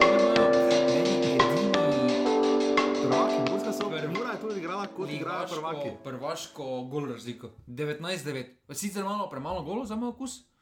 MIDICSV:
0, 0, Header, 1, 5, 480
1, 0, Start_track
1, 0, Tempo, 689655
1, 1450, Time_signature, 4, 2, 24, 8
1, 6985, End_track
2, 0, Start_track
2, 0, Title_t, "Tine electric piano"
2, 0, Program_c, 0, 4
2, 0, Control_c, 0, 64, 127
2, 0, Note_on_c, 0, 60, 80
2, 0, Note_on_c, 0, 65, 74
2, 0, Note_on_c, 0, 70, 75
2, 0, Note_on_c, 0, 73, 73
2, 0, Note_on_c, 0, 74, 91
2, 202, Note_off_c, 0, 60, 0
2, 204, Note_off_c, 0, 65, 0
2, 205, Note_off_c, 0, 70, 0
2, 229, Note_off_c, 0, 74, 0
2, 247, Note_on_c, 0, 60, 75
2, 250, Note_on_c, 0, 65, 72
2, 252, Note_on_c, 0, 70, 70
2, 255, Note_on_c, 0, 74, 85
2, 1134, Note_off_c, 0, 60, 0
2, 1136, Note_off_c, 0, 65, 0
2, 1137, Note_off_c, 0, 70, 0
2, 1138, Note_off_c, 0, 74, 0
2, 1207, Note_on_c, 0, 59, 82
2, 1210, Note_on_c, 0, 62, 76
2, 1213, Note_on_c, 0, 67, 74
2, 1215, Note_on_c, 0, 74, 91
2, 1219, Control_c, 0, 64, 0
2, 1222, Note_off_c, 0, 73, 0
2, 1361, Control_c, 0, 64, 127
2, 1541, Note_off_c, 0, 59, 0
2, 1542, Note_off_c, 0, 62, 0
2, 1544, Note_off_c, 0, 67, 0
2, 1545, Note_off_c, 0, 74, 0
2, 1567, Note_on_c, 0, 59, 83
2, 1570, Note_on_c, 0, 62, 71
2, 1573, Note_on_c, 0, 67, 72
2, 1576, Note_on_c, 0, 69, 85
2, 2122, Note_off_c, 0, 59, 0
2, 2124, Note_off_c, 0, 62, 0
2, 2125, Note_off_c, 0, 67, 0
2, 2127, Note_off_c, 0, 69, 0
2, 2167, Note_on_c, 0, 59, 80
2, 2170, Note_on_c, 0, 62, 74
2, 2172, Note_on_c, 0, 67, 69
2, 2175, Note_on_c, 0, 76, 89
2, 3054, Note_off_c, 0, 59, 0
2, 3056, Note_off_c, 0, 62, 0
2, 3057, Note_off_c, 0, 67, 0
2, 3058, Note_off_c, 0, 76, 0
2, 3366, Note_on_c, 0, 57, 73
2, 3369, Note_on_c, 0, 61, 62
2, 3371, Note_on_c, 0, 64, 65
2, 3374, Note_on_c, 0, 73, 79
2, 3378, Control_c, 0, 64, 0
2, 3479, Note_off_c, 0, 57, 0
2, 3480, Note_off_c, 0, 61, 0
2, 3482, Note_off_c, 0, 64, 0
2, 3483, Note_off_c, 0, 73, 0
2, 3486, Note_on_c, 0, 57, 76
2, 3489, Note_on_c, 0, 61, 69
2, 3492, Note_on_c, 0, 64, 67
2, 3494, Note_on_c, 0, 72, 68
2, 3508, Control_c, 0, 64, 127
2, 3538, Note_off_c, 0, 72, 0
2, 3539, Note_on_c, 0, 73, 86
2, 4042, Note_off_c, 0, 57, 0
2, 4043, Note_off_c, 0, 61, 0
2, 4045, Note_off_c, 0, 64, 0
2, 4069, Note_off_c, 0, 73, 0
2, 4087, Note_on_c, 0, 57, 75
2, 4089, Note_on_c, 0, 61, 68
2, 4092, Note_on_c, 0, 64, 67
2, 4095, Note_on_c, 0, 73, 81
2, 4974, Note_off_c, 0, 57, 0
2, 4975, Note_off_c, 0, 61, 0
2, 4977, Note_off_c, 0, 64, 0
2, 4978, Note_off_c, 0, 73, 0
2, 5300, Control_c, 0, 64, 0
2, 6985, End_track
3, 0, Start_track
3, 0, Title_t, "Analog polysynth"
3, 0, Program_c, 1, 90
3, 4451, Note_on_c, 1, 52, 76
3, 4451, Note_on_c, 1, 61, 74
3, 4451, Note_on_c, 1, 69, 84
3, 4549, Note_off_c, 1, 52, 0
3, 4549, Note_off_c, 1, 61, 0
3, 4549, Note_off_c, 1, 69, 0
3, 4811, Note_on_c, 1, 52, 83
3, 4811, Note_on_c, 1, 61, 84
3, 4811, Note_on_c, 1, 69, 97
3, 4913, Note_off_c, 1, 52, 0
3, 4913, Note_off_c, 1, 61, 0
3, 4913, Note_off_c, 1, 69, 0
3, 5051, Note_on_c, 1, 52, 88
3, 5051, Note_on_c, 1, 61, 89
3, 5051, Note_on_c, 1, 69, 100
3, 5255, Note_off_c, 1, 52, 0
3, 5255, Note_off_c, 1, 61, 0
3, 5255, Note_off_c, 1, 69, 0
3, 6985, End_track
4, 0, Start_track
4, 0, Title_t, "Fingered electric bass"
4, 0, Program_c, 2, 33
4, 0, Note_on_c, 2, 38, 101
4, 103, Note_off_c, 2, 38, 0
4, 251, Note_on_c, 2, 38, 92
4, 424, Note_off_c, 2, 38, 0
4, 492, Note_on_c, 2, 38, 92
4, 664, Note_off_c, 2, 38, 0
4, 731, Note_on_c, 2, 38, 89
4, 903, Note_off_c, 2, 38, 0
4, 970, Note_on_c, 2, 38, 82
4, 1143, Note_off_c, 2, 38, 0
4, 1211, Note_on_c, 2, 31, 84
4, 1816, Note_off_c, 2, 31, 0
4, 2171, Note_on_c, 2, 31, 87
4, 2343, Note_off_c, 2, 31, 0
4, 2412, Note_on_c, 2, 31, 89
4, 2584, Note_off_c, 2, 31, 0
4, 2651, Note_on_c, 2, 31, 88
4, 2824, Note_off_c, 2, 31, 0
4, 2890, Note_on_c, 2, 31, 89
4, 3063, Note_off_c, 2, 31, 0
4, 3130, Note_on_c, 2, 31, 86
4, 3371, Note_off_c, 2, 31, 0
4, 3371, Note_on_c, 2, 33, 97
4, 3943, Note_off_c, 2, 33, 0
4, 4091, Note_on_c, 2, 33, 92
4, 4264, Note_off_c, 2, 33, 0
4, 4332, Note_on_c, 2, 33, 77
4, 4504, Note_off_c, 2, 33, 0
4, 4571, Note_on_c, 2, 33, 79
4, 4744, Note_off_c, 2, 33, 0
4, 4812, Note_on_c, 2, 33, 78
4, 4984, Note_off_c, 2, 33, 0
4, 5051, Note_on_c, 2, 33, 87
4, 5223, Note_off_c, 2, 33, 0
4, 6985, End_track
5, 0, Start_track
5, 0, Title_t, "Drums"
5, 10, Note_on_c, 9, 42, 74
5, 11, Note_on_c, 9, 37, 110
5, 79, Note_off_c, 9, 42, 0
5, 81, Note_off_c, 9, 37, 0
5, 131, Note_on_c, 9, 42, 48
5, 200, Note_off_c, 9, 42, 0
5, 250, Note_on_c, 9, 42, 58
5, 251, Note_on_c, 9, 36, 97
5, 320, Note_off_c, 9, 42, 0
5, 321, Note_off_c, 9, 36, 0
5, 370, Note_on_c, 9, 42, 46
5, 439, Note_off_c, 9, 42, 0
5, 491, Note_on_c, 9, 42, 86
5, 561, Note_off_c, 9, 42, 0
5, 613, Note_on_c, 9, 42, 50
5, 682, Note_off_c, 9, 42, 0
5, 731, Note_on_c, 9, 42, 62
5, 801, Note_off_c, 9, 42, 0
5, 852, Note_on_c, 9, 42, 41
5, 921, Note_off_c, 9, 42, 0
5, 970, Note_on_c, 9, 42, 78
5, 973, Note_on_c, 9, 37, 102
5, 1040, Note_off_c, 9, 42, 0
5, 1042, Note_off_c, 9, 37, 0
5, 1090, Note_on_c, 9, 42, 48
5, 1160, Note_off_c, 9, 42, 0
5, 1212, Note_on_c, 9, 36, 99
5, 1213, Note_on_c, 9, 42, 66
5, 1281, Note_off_c, 9, 36, 0
5, 1283, Note_off_c, 9, 42, 0
5, 1333, Note_on_c, 9, 42, 46
5, 1403, Note_off_c, 9, 42, 0
5, 1451, Note_on_c, 9, 42, 67
5, 1521, Note_off_c, 9, 42, 0
5, 1573, Note_on_c, 9, 42, 42
5, 1643, Note_off_c, 9, 42, 0
5, 1691, Note_on_c, 9, 42, 52
5, 1761, Note_off_c, 9, 42, 0
5, 1811, Note_on_c, 9, 42, 49
5, 1880, Note_off_c, 9, 42, 0
5, 1930, Note_on_c, 9, 42, 78
5, 1931, Note_on_c, 9, 37, 101
5, 1999, Note_off_c, 9, 42, 0
5, 2001, Note_off_c, 9, 37, 0
5, 2050, Note_on_c, 9, 42, 48
5, 2120, Note_off_c, 9, 42, 0
5, 2170, Note_on_c, 9, 42, 59
5, 2240, Note_off_c, 9, 42, 0
5, 2290, Note_on_c, 9, 42, 43
5, 2360, Note_off_c, 9, 42, 0
5, 2412, Note_on_c, 9, 36, 75
5, 2412, Note_on_c, 9, 42, 85
5, 2481, Note_off_c, 9, 42, 0
5, 2482, Note_off_c, 9, 36, 0
5, 2533, Note_on_c, 9, 42, 50
5, 2603, Note_off_c, 9, 42, 0
5, 2651, Note_on_c, 9, 36, 82
5, 2651, Note_on_c, 9, 42, 65
5, 2721, Note_off_c, 9, 36, 0
5, 2721, Note_off_c, 9, 42, 0
5, 2771, Note_on_c, 9, 42, 38
5, 2841, Note_off_c, 9, 42, 0
5, 2888, Note_on_c, 9, 42, 74
5, 2891, Note_on_c, 9, 37, 107
5, 2958, Note_off_c, 9, 42, 0
5, 2960, Note_off_c, 9, 37, 0
5, 3009, Note_on_c, 9, 42, 43
5, 3078, Note_off_c, 9, 42, 0
5, 3132, Note_on_c, 9, 42, 67
5, 3202, Note_off_c, 9, 42, 0
5, 3252, Note_on_c, 9, 42, 43
5, 3322, Note_off_c, 9, 42, 0
5, 3371, Note_on_c, 9, 36, 100
5, 3371, Note_on_c, 9, 42, 65
5, 3440, Note_off_c, 9, 36, 0
5, 3440, Note_off_c, 9, 42, 0
5, 3493, Note_on_c, 9, 42, 41
5, 3562, Note_off_c, 9, 42, 0
5, 3611, Note_on_c, 9, 42, 52
5, 3681, Note_off_c, 9, 42, 0
5, 3730, Note_on_c, 9, 42, 45
5, 3799, Note_off_c, 9, 42, 0
5, 3849, Note_on_c, 9, 42, 73
5, 3851, Note_on_c, 9, 37, 96
5, 3919, Note_off_c, 9, 42, 0
5, 3920, Note_off_c, 9, 37, 0
5, 3971, Note_on_c, 9, 42, 46
5, 4041, Note_off_c, 9, 42, 0
5, 4090, Note_on_c, 9, 42, 60
5, 4091, Note_on_c, 9, 36, 89
5, 4160, Note_off_c, 9, 42, 0
5, 4161, Note_off_c, 9, 36, 0
5, 4210, Note_on_c, 9, 42, 44
5, 4279, Note_off_c, 9, 42, 0
5, 4331, Note_on_c, 9, 42, 81
5, 4401, Note_off_c, 9, 42, 0
5, 4453, Note_on_c, 9, 42, 47
5, 4522, Note_off_c, 9, 42, 0
5, 4571, Note_on_c, 9, 42, 63
5, 4641, Note_off_c, 9, 42, 0
5, 4690, Note_on_c, 9, 42, 37
5, 4760, Note_off_c, 9, 42, 0
5, 4811, Note_on_c, 9, 48, 48
5, 4880, Note_off_c, 9, 48, 0
5, 4931, Note_on_c, 9, 47, 49
5, 5001, Note_off_c, 9, 47, 0
5, 5051, Note_on_c, 9, 45, 74
5, 5121, Note_off_c, 9, 45, 0
5, 5172, Note_on_c, 9, 43, 79
5, 5241, Note_off_c, 9, 43, 0
5, 6985, End_track
0, 0, End_of_file